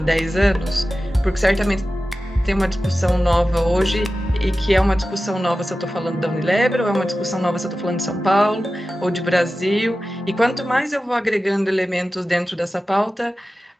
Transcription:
Already playing: F1 D#3 G#3 C4 F4 C5
0.18 finger snap, closed hi-hat
0.42 F1, kick
0.55 cross-stick
0.66 D#5, closed hi-hat
0.91 C#5, closed hi-hat
1.15 F1 C3 F3 A3 F5, kick, closed hi-hat
1.39 closed hi-hat
1.47 closed hi-hat
1.55 closed hi-hat
1.63 D#5, closed hi-hat
2.12 finger snap, closed hi-hat
2.36 F1, kick
2.60 closed hi-hat
2.84 F2 C#5, closed hi-hat
3.08 G#1 F#3 G#3 D#4 C5, kick, closed hi-hat
3.33 G#1, kick, closed hi-hat
3.57 closed hi-hat
3.81 cross-stick, open hi-hat
4.05 finger snap, closed hi-hat
4.29 G#1, kick
4.53 closed hi-hat
4.78 G#1, kick, closed hi-hat
5.02 C#3 G#3 A#3 F4 F5
5.50 D#5
6.72 C#5
6.95 D#3 C4 C5
8.41 D#5
8.65 C#5
8.89 C3 F3 A3 F5
9.37 D#5
10.59 C#5

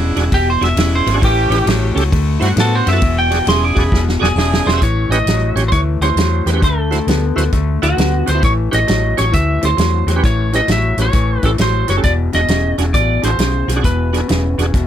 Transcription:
Already playing: E1 E2 C#3 G#3 D4 E4
0.16 E1 E2 C#3 D4 F#4 G#4, snare, ride
0.32 E1 E2 B2 G4, kick, snare, ride
0.50 C5
0.61 E1 E2 B2 D4 F#4 G#4 E5, snare, ride
0.76 E1 E2 C#3 G#3 D4 E4, snare, ride
0.95 C5
1.06 G#1 E2 C#3 F#4 B4, snare, ride
1.14 D4 F#4 G#4
1.21 A1 A2 E3 A3 C#4 G4, kick, snare, ride
1.25 G4
1.50 A1 A2 E3 C#4 G4 B4, snare, ride
1.66 A1 A2 F#3, snare, ride
1.95 C#2 A2 F#3 C#4 G4 A4, ride
1.99 snare
2.12 D2 D3 A3, kick, snare, ride
2.40 G2 D3 A3 C4 D4 E4 F#4 C5, ride
2.44 snare
2.56 A2 D3 B3 C4 D4 F#4 A4, snare, ride
2.75 C5
2.86 F#2 D3 B3 F#4 C5 E5, snare, ride
2.93 E4 F#4 A4
3.01 E1 E2 B2, kick, snare, ride
3.19 G5
3.30 E2 B2 F#4 G#4 D5, snare, ride
3.45 E1 E2 C#3 D4 E4 G#4 C6, snare, ride
3.64 D6
3.75 E1 E2 C#3 F#4 G#4 D5 B5, kick, snare, ride
3.92 E1 E2 B2, kick, snare
4.09 snare
4.19 E1 E2 B2 F#4 G#4 D5
4.24 snare
4.35 E1 E2 C#3 D4 E4 G#4, snare
4.53 snare
4.65 E1 E2 C#3 G#4 C5 D5, snare
4.73 F#4 G#4 E5
4.78 A1 C5, closed hi-hat
4.82 A2 E3 C#5, kick, snare
5.09 A1 A2 E3 C#4 G4 B4 D#5, closed hi-hat
5.13 snare
5.26 A1 A2 F#3, snare, closed hi-hat
5.55 A1 A2 F#3 C#4 G4 C#5, snare, closed hi-hat
5.68 D2 A2 C5 C#5, kick, closed hi-hat
5.73 E3, snare
6.00 D2 A2 E3 C#4 G4 C5 C#5, snare, closed hi-hat
6.16 E2 A2 F#3, snare, closed hi-hat
6.46 E2 A2 F#3 G4 B4, snare, closed hi-hat
6.53 C#4 G4 B4
6.62 D2 D3 A3 A4, kick, snare, closed hi-hat
6.91 D3 A3 E4 F#4 C5, snare, closed hi-hat
7.07 D2 D3 B3, snare, closed hi-hat
7.36 D2 D3 B3 E4 F#4 C5, snare, closed hi-hat
7.52 D2 D3 A3, kick, snare, closed hi-hat
7.82 D2 D3 A3 E4 F#4 D5, snare, closed hi-hat
7.97 D2 D3 B3, snare, closed hi-hat
8.26 D2 D3 B3 F#4 C5, snare, closed hi-hat
8.35 E4 F#4 C5
8.42 A1 A2 E3 C#5, kick, snare, closed hi-hat
8.71 A1 A2 E3 C#4 G4 B4 D#5, snare, closed hi-hat
8.87 A1 A2 F#3, snare, closed hi-hat
9.17 A1 A2 F#3 C#4 G4 C#5, snare, closed hi-hat
9.31 D2 A2 E3 E5, kick, snare, closed hi-hat
9.61 D2 A2 E3 C#4 G4 A4 C5, snare, closed hi-hat
9.77 E2 A2 F#3, snare, closed hi-hat
10.07 E2 A2 F#3 G4 C#5, snare, closed hi-hat
10.16 C#4 G4 B4
10.23 A1 A2 E3 C#5, kick, snare, closed hi-hat
10.52 A2 E3 C#4 G4 B4 D#5, snare, closed hi-hat
10.67 A1 A2 F#3, snare, closed hi-hat
10.72 E5
10.97 A1 A2 F#3 C#4 G4 B4, snare, closed hi-hat
11.02 C#5
11.12 A1 A2 E3, kick, snare, closed hi-hat
11.42 A1 A2 E3 C#4 G4 A4 B4, kick, snare, closed hi-hat
11.58 A1 A2 F#3 C5, snare, closed hi-hat
11.87 F#1 A2 F#3 G4 B4 C#5, snare, closed hi-hat
11.97 C#4 G4 A4
12.03 E1 E2 B2 D5, kick, snare, closed hi-hat
12.33 E1 E2 B2 D4 F#4 G#4 D#5, snare, closed hi-hat
12.48 E1 E2 C#3, snare, closed hi-hat
12.78 E1 E2 C#3 D4 F#4 G#4, snare, closed hi-hat
12.94 A1 E2 B2 D5, kick, snare, closed hi-hat
13.22 A1 E2 B2 D4 F#4 G#4 C5, snare, closed hi-hat
13.38 B1 E2 C#3, snare, closed hi-hat
13.67 B1 E2 C#3 F#4 G#4, snare, closed hi-hat
13.76 D4 F#4 G#4
13.83 E1 E2 B2 B4, kick, snare, closed hi-hat
14.13 E2 B2 D4 F#4 G#4, snare, closed hi-hat
14.28 E1 E2 C#3, snare, closed hi-hat
14.58 E1 E2 C#3 D4 F#4 G#4, snare, closed hi-hat
14.74 E1 E2 B2, kick, snare, closed hi-hat

